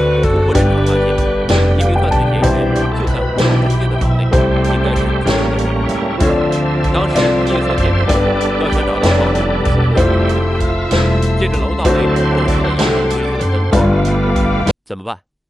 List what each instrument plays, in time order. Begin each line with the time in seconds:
Already playing: upright bass D2, upright piano D3 C4 F#4 A4 D5, tonewheel organ D3 A3 C4 F#4, saxophone section F#4 B4
0.23 upright bass F#1, saxophone section A4, kick, closed hi-hat
0.54 upright bass G1, upright piano G2 B3 D4 G4 D5, tonewheel organ D3 G3 B3 G4, saxophone section D4 G4 B4, kick, closed hi-hat
0.86 closed hi-hat
1.18 kick, closed hi-hat
1.49 upright bass F1, upright piano B3 D4 G4 D5, snare, closed hi-hat
1.80 upright piano F5, closed hi-hat
1.96 upright piano G5
2.11 upright bass B1, upright piano A5, kick, closed hi-hat
2.41 upright bass C2, upright piano B2 C3 E4 G4 C5, tonewheel organ E3 G3 D4, string section E5 G5 B5, kick, closed hi-hat
2.75 tonewheel organ G4, closed hi-hat
2.92 tonewheel organ A4
3.07 tonewheel organ B4, kick, closed hi-hat
3.36 upright bass B1, upright piano B2 D#4 G4 C5, tonewheel organ B2 E3 D4 G4, snare, closed hi-hat
3.43 upright piano E4
3.70 closed hi-hat
4.01 upright bass B1, tonewheel organ E4, kick, closed hi-hat
4.31 upright bass C2, upright piano C3 A3 E4 G4 C5, tonewheel organ G3 A3 C4 G4, string section A5 C6, kick, closed hi-hat
4.64 closed hi-hat
4.94 tonewheel organ G4, kick, closed hi-hat
5.24 upright bass A1, upright piano A2 A#3 G4 A4, tonewheel organ G3 A#3 C#4, string section A5 A#5 C#6, closed hi-hat
5.28 upright piano C#5, snare
5.58 closed hi-hat
5.86 upright bass C#2, tonewheel organ E4, closed hi-hat
6.18 upright bass D2, tonewheel organ F3 C4 F4 E5, upright piano C4 F4, string section F4 C6 D6, kick, closed hi-hat
6.22 upright piano D3 A4 C#5
6.29 upright piano D5
6.52 closed hi-hat
6.84 kick, closed hi-hat
7.15 upright bass C2, upright piano C4 F4 A4 D5, snare, closed hi-hat
7.46 tonewheel organ G4, closed hi-hat
7.60 tonewheel organ A4
7.76 upright bass F#1, tonewheel organ C5, kick, closed hi-hat
8.06 upright bass G1, upright piano G2 A#3 D4 G4 D5, tonewheel organ G3 B3 D4 A4, string section D5 G5 B5, kick, closed hi-hat
8.15 upright piano B3
8.41 closed hi-hat
8.68 tonewheel organ G4
8.72 kick, closed hi-hat
9.01 upright bass F1, upright piano B3 D4 G4 C#5, tonewheel organ A4, snare, closed hi-hat
9.11 upright piano D5
9.35 closed hi-hat
9.63 upright bass E1, tonewheel organ A4, kick, closed hi-hat
9.94 upright bass F1, tonewheel organ G3 A3 G4 E5, upright piano A3 E4 F4 C5, string section E5 A5 C6 E6, kick, closed hi-hat
10.29 closed hi-hat
10.58 tonewheel organ F4, kick, closed hi-hat
10.88 upright bass E1, upright piano G3 E4 F4, tonewheel organ E4, snare, closed hi-hat
10.93 upright piano C5
10.97 upright piano A3
11.22 closed hi-hat
11.53 upright bass C#2, kick, closed hi-hat
11.84 upright bass D2, upright piano D3 A3 D4 F#4 C5, tonewheel organ F#3 C4 E4 A4, string section F#5 D6, kick, closed hi-hat
12.16 tonewheel organ C5, closed hi-hat
12.48 tonewheel organ D5, kick, closed hi-hat
12.64 tonewheel organ C5
12.78 upright bass C2, tonewheel organ F#3 C4 E4, upright piano A3 D4 F#4 G4, snare, closed hi-hat
12.87 upright piano A4
13.10 tonewheel organ A4, closed hi-hat
13.25 tonewheel organ D5
13.41 upright bass F#1, tonewheel organ C5, closed hi-hat
13.71 upright bass G1, upright piano G2 G3 D4 F4 B4, tonewheel organ A3 B3 F4, string section F5 G5 B5 D6, kick, closed hi-hat
14.05 closed hi-hat
14.36 kick, closed hi-hat
14.66 upright bass F1, upright piano G3 D4 F4 B4, tonewheel organ G4, closed hi-hat